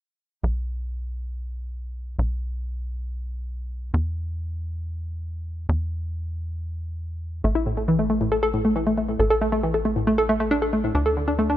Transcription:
0.43 analog synth bass B1
2.19 analog synth bass B1
3.94 analog synth bass E2
5.69 analog synth bass E2
7.44 analog synth bass A1, synth arpeggio sound A3
7.55 synth arpeggio sound E4
7.66 synth arpeggio sound A2
7.77 synth arpeggio sound A3
7.88 synth arpeggio sound E3
7.99 synth arpeggio sound A3
8.10 synth arpeggio sound A3
8.21 synth arpeggio sound A2
8.32 synth arpeggio sound A4
8.43 synth arpeggio sound A4
8.54 synth arpeggio sound A2
8.65 synth arpeggio sound A3
8.76 synth arpeggio sound E3
8.87 synth arpeggio sound A3
8.98 synth arpeggio sound A3
9.09 synth arpeggio sound A2
9.19 analog synth bass A1, synth arpeggio sound A4
9.30 synth arpeggio sound A4
9.41 synth arpeggio sound A3
9.52 synth arpeggio sound A3
9.63 synth arpeggio sound E3
9.74 synth arpeggio sound A4
9.85 synth arpeggio sound A3
9.96 synth arpeggio sound A2
10.07 synth arpeggio sound A3
10.18 synth arpeggio sound A4
10.29 synth arpeggio sound A3
10.40 synth arpeggio sound A3
10.51 synth arpeggio sound D4
10.62 synth arpeggio sound A4
10.73 synth arpeggio sound A3
10.84 synth arpeggio sound A2
10.95 analog synth bass D2, synth arpeggio sound D4
11.06 synth arpeggio sound A4
11.17 synth arpeggio sound D3
11.28 synth arpeggio sound D4
11.39 synth arpeggio sound A3
11.50 synth arpeggio sound D4

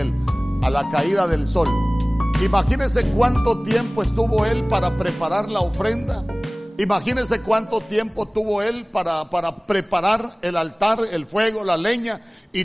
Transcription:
Already playing: fingered electric bass B1, tine electric piano D3 F#3 A3 C#4, upright piano B5
0.27 fingered electric bass F#1, tine electric piano E3 G#3 A#3, upright piano C#6, kick, closed hi-hat
0.33 tine electric piano C#4
0.62 kick, shaker
0.83 upright piano A#5
0.98 snare, clap, closed hi-hat
1.31 fingered electric bass G#1, shaker
1.63 fingered electric bass A1, tine electric piano E3 F#3 B3, upright piano B5, closed hi-hat
1.69 tine electric piano C#4
2.00 closed hi-hat, shaker
2.20 upright piano C#6
2.34 snare, clap, closed hi-hat
2.68 kick, shaker
2.99 fingered electric bass E1, tine electric piano D3 F#3 G#3, snare, closed hi-hat
3.05 tine electric piano C#4
3.35 upright piano D6, kick, shaker
3.71 snare, clap, closed hi-hat
4.04 fingered electric bass A#1, closed hi-hat, shaker
4.35 tine electric piano D3 F#3 A3, upright piano A4, kick, closed hi-hat
4.39 fingered electric bass B1, tine electric piano C#4
4.71 upright piano B4
5.07 snare, clap, closed hi-hat
5.61 fingered electric bass A1, kick
5.73 fingered electric bass F#1, tine electric piano E3 G#3 A#3, upright piano C#5, closed hi-hat
5.79 tine electric piano C#4
6.08 fingered electric bass F#1, kick
6.29 upright piano A#4
6.44 snare, clap, closed hi-hat
7.09 fingered electric bass A1, tine electric piano E3 F#3 B3, upright piano B4, kick, closed hi-hat
7.14 tine electric piano C#4
7.67 upright piano C#5
7.79 snare, clap, closed hi-hat
8.14 fingered electric bass F#1
8.33 kick
8.45 fingered electric bass E1, tine electric piano D3 F#3 G#3, kick, closed hi-hat
8.50 tine electric piano C#3
8.82 upright piano D5
9.16 snare, clap, closed hi-hat

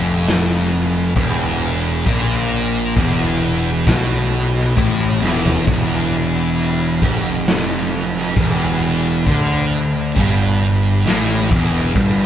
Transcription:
Already playing: picked electric bass F1, distorted electric guitar F2
0.27 snare, crash
1.15 picked electric bass E1, distorted electric guitar E2, kick, crash
2.06 picked electric bass A#1, distorted electric guitar A#2, kick, crash
2.96 picked electric bass E1, distorted electric guitar E2, kick, crash
3.87 picked electric bass B1, distorted electric guitar B2, kick, snare, crash
4.57 snare
4.76 picked electric bass A1, distorted electric guitar A2, kick, crash
5.21 picked electric bass E1, distorted electric guitar E2, snare
5.46 floor tom
5.67 picked electric bass E1, distorted electric guitar E2, kick, crash
6.57 crash
7.01 picked electric bass F1, distorted electric guitar F2, kick
7.46 snare, crash
8.16 snare
8.36 picked electric bass E1, distorted electric guitar E2, kick, crash
9.25 picked electric bass D2, distorted electric guitar D3, kick, crash
10.15 picked electric bass G1, distorted electric guitar G2, kick, crash
11.05 picked electric bass A1, distorted electric guitar A2, snare, crash
11.51 picked electric bass E1, distorted electric guitar E2, kick
11.95 picked electric bass G1, distorted electric guitar G2, kick, crash

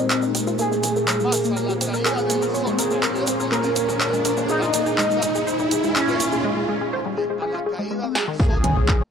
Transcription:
Already playing: synth drone A#2, analog polysynth C4, ambient pad D#4 G4 A#4, riser
0.10 synth arpeggio sound D#5, clap, shaker
0.22 synth arpeggio sound D#4, shaker
0.35 analog synth bass D#2, synth arpeggio sound G5, closed hi-hat, shaker
0.47 analog synth bass D#2, synth arpeggio sound F4, shaker
0.59 synth arpeggio sound A#3, ambient pad A#3 F4 G#4 C5 C#5, analog polysynth G#4, shaker
0.72 analog synth bass A#1, synth arpeggio sound A#3, shaker
0.83 synth arpeggio sound A#3, closed hi-hat, mid tom, shaker
0.96 analog synth bass A#1, synth arpeggio sound A#4, shaker
1.07 synth arpeggio sound C#5, clap, shaker
1.20 synth arpeggio sound G#3, shaker
1.32 analog synth bass A#1, synth arpeggio sound A#4, closed hi-hat, shaker
1.44 analog synth bass A#1, synth arpeggio sound A#3, shaker
1.57 synth arpeggio sound A#4, shaker
1.69 analog synth bass A#1, synth arpeggio sound G4, shaker
1.81 synth arpeggio sound C4, closed hi-hat, mid tom, shaker
1.94 analog synth bass A#1, synth arpeggio sound A#4, shaker
2.05 synth arpeggio sound A#3, analog polysynth G#4, clap, shaker
2.18 synth arpeggio sound A#3, shaker
2.30 analog synth bass A#1, synth arpeggio sound A#3, closed hi-hat, shaker
2.42 analog synth bass A#1, synth arpeggio sound A#4, shaker
2.54 synth arpeggio sound C#5, shaker
2.67 analog synth bass A#1, synth arpeggio sound G#3, shaker
2.79 synth arpeggio sound A#4, closed hi-hat, mid tom, shaker
2.91 analog synth bass A#1, synth arpeggio sound A#3, shaker
3.03 synth arpeggio sound A#4, clap, shaker
3.15 synth arpeggio sound G4, shaker
3.27 analog synth bass C2, synth arpeggio sound C4, closed hi-hat, shaker
3.40 analog synth bass C2, synth arpeggio sound A#4, shaker
3.52 synth arpeggio sound A#3, analog polysynth A#4, clap, shaker
3.63 analog synth bass A#1, synth arpeggio sound A#3, shaker
3.76 synth arpeggio sound A#3, closed hi-hat, shaker
3.89 analog synth bass A#1, synth arpeggio sound A#4, mid tom, shaker
4.00 synth arpeggio sound C#5, clap, shaker
4.13 synth arpeggio sound G#3, shaker
4.25 analog synth bass C#2, synth arpeggio sound A#4, closed hi-hat, shaker
4.37 analog synth bass C#2, synth arpeggio sound A#3, mid tom, shaker
4.49 analog polysynth D#4, ambient pad D#4, synth arpeggio sound G#4, shaker
4.62 synth arpeggio sound F4, shaker
4.74 synth arpeggio sound A#3, closed hi-hat, mid tom, shaker
4.86 analog synth bass G#1, synth arpeggio sound G#4, shaker
4.98 synth arpeggio sound G#3, clap, shaker
5.11 synth arpeggio sound G#3, shaker
5.22 analog synth bass G#1, synth arpeggio sound G#3, closed hi-hat, shaker
5.35 analog synth bass G#1, synth arpeggio sound G#4, shaker
5.47 synth arpeggio sound C5, shaker
5.59 analog synth bass G#1, synth arpeggio sound G3, shaker
5.71 synth arpeggio sound G#4, closed hi-hat, mid tom, shaker
5.84 synth arpeggio sound G#3, shaker
5.96 analog polysynth C#4, synth arpeggio sound G#4, clap, shaker
6.08 synth arpeggio sound F4, shaker
6.20 analog synth bass G#1, synth arpeggio sound A#3, closed hi-hat, shaker
6.32 synth arpeggio sound G#4, shaker
6.44 synth arpeggio sound G#3
6.57 synth arpeggio sound G#3
6.69 synth arpeggio sound G#3
6.81 synth arpeggio sound G#4
6.93 synth arpeggio sound C5
7.06 synth arpeggio sound G3
7.18 synth arpeggio sound G#4
7.30 synth arpeggio sound G#3
7.42 synth arpeggio sound G#4
7.54 synth arpeggio sound F4
7.66 synth arpeggio sound G#4
7.79 synth arpeggio sound G#3
7.91 synth arpeggio sound G#3
8.03 synth arpeggio sound C4
8.15 synth arpeggio sound G#4, snare
8.28 synth arpeggio sound D#3
8.40 synth drone A#2, ambient pad A#3 F4 C#5, synth arpeggio sound A#3, analog polysynth G#4, kick, impact
8.52 analog synth bass A#1, synth arpeggio sound F4
8.64 synth arpeggio sound C#4, closed hi-hat, mid tom
8.76 analog synth bass A#1, synth arpeggio sound C#5
8.88 synth arpeggio sound A#4, kick, clap

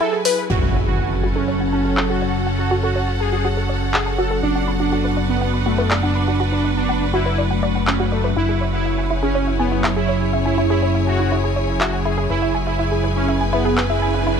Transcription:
Already playing: ambient pad F#3 E4 G#4, string section E4 G#4 B4 G#5
0.01 synth pluck E4, analog polysynth A4
0.13 synth pluck G#4
0.25 analog polysynth B4, synth pluck B4, open hi-hat
0.50 analog synth bass F#1, ambient pad F#3 C#4 A4, string section C#4, synth pluck F#4, analog polysynth F#4, impact
0.62 synth pluck A4
0.68 string section F#4
0.74 synth pluck C#5
0.87 analog polysynth F#4, string section F#5
0.99 string section A4, synth pluck F#5
1.11 synth pluck A5
1.24 synth pluck F#4
1.36 analog polysynth C#4, synth pluck A4
1.48 synth pluck C#5
1.60 synth pluck F#5
1.73 analog polysynth C#4, synth pluck A5
1.85 synth pluck F#4
1.97 synth pluck F#4, clap
2.10 analog polysynth F#4, synth pluck A4
2.22 synth pluck C#5
2.47 synth pluck F#5
2.59 analog polysynth F#4, synth pluck A5
2.71 synth pluck F#4
2.83 analog polysynth F#4, synth pluck A4
2.96 synth pluck C#5
3.08 synth pluck F#5
3.20 analog polysynth G#4, synth pluck A5
3.33 synth pluck F#4
3.45 synth pluck F#4
3.57 synth pluck A4
3.69 synth pluck C#5
3.94 analog polysynth G#4, synth pluck F#5, clap
4.06 synth pluck A5
4.18 synth pluck F#4, analog polysynth A4
4.31 synth pluck A4
4.43 analog synth bass F#1, ambient pad B3 D4, analog polysynth D4, string section D4, synth pluck D5
4.55 synth pluck F#5
4.68 synth pluck B5
4.80 analog polysynth D4, synth pluck F#4
4.85 string section B4
4.92 synth pluck F#4
5.05 synth pluck B4
5.17 synth pluck D5
5.29 analog polysynth B3
5.41 synth pluck F#5
5.54 synth pluck B5
5.66 analog polysynth A3, synth pluck F#4
5.78 synth pluck B4
5.91 synth pluck D5, clap
6.03 analog polysynth D4, synth pluck F#5
6.15 synth pluck B5
6.28 synth pluck F#4
6.40 ambient pad A3, synth pluck F#4
6.52 analog polysynth D4, synth pluck B4
6.65 synth pluck D5
6.77 analog polysynth D4
6.89 synth pluck F#5
7.01 synth pluck B5
7.14 analog polysynth E4, synth pluck F#4
7.26 synth pluck B4
7.38 synth pluck D5
7.51 synth pluck F#5
7.63 synth pluck D5
7.75 synth pluck F#5
7.87 analog polysynth C#4, synth pluck D6, clap
8.00 synth pluck F#4
8.12 analog polysynth A3, synth pluck D5
8.24 synth pluck B4
8.36 analog synth bass F#1, ambient pad C#4 E4, analog polysynth E4, synth pluck E4, string section E4
8.49 synth pluck G#4
8.56 string section G#4 C#5
8.61 synth pluck C#5
8.74 analog polysynth E4
8.86 synth pluck E5
8.98 synth pluck G#5
9.04 string section G#5
9.10 synth pluck E4
9.23 analog polysynth C#4, synth pluck G#4
9.35 synth pluck C#5
9.47 synth pluck E5
9.59 analog polysynth B3, synth pluck G#5
9.72 synth pluck E4
9.84 synth pluck E4, clap
9.96 analog polysynth E4, synth pluck G#4
10.09 synth pluck C#5
10.33 synth pluck E5
10.46 analog polysynth E4, synth pluck G#5
10.58 synth pluck E4
10.70 analog polysynth E4, synth pluck G#4
10.83 synth pluck C#5
10.95 synth pluck E5
11.07 analog polysynth F#4, synth pluck G#5
11.20 synth pluck E4
11.32 synth pluck E4
11.44 synth pluck G#4
11.56 synth pluck C#5
11.81 analog polysynth F#4, synth pluck E5, clap
11.93 synth pluck G#5
12.05 synth pluck E4, analog polysynth G#4
12.18 synth pluck G#4
12.30 analog synth bass F#1, ambient pad F#3 G#4, analog polysynth E4, synth pluck B4, riser
12.42 synth pluck E5
12.55 synth pluck G#5
12.64 synth pluck E4, analog polysynth E4, string section B4
12.79 synth pluck E4
12.92 synth pluck G#4
13.04 synth pluck B4
13.16 analog polysynth C#4
13.28 synth pluck E5
13.41 synth pluck G#5
13.53 analog polysynth B3, synth pluck E4
13.65 synth pluck G#4
13.78 synth pluck B4, clap
13.90 analog polysynth E4, synth pluck E5
14.02 synth pluck G#5
14.14 synth pluck E4
14.27 synth pluck E4

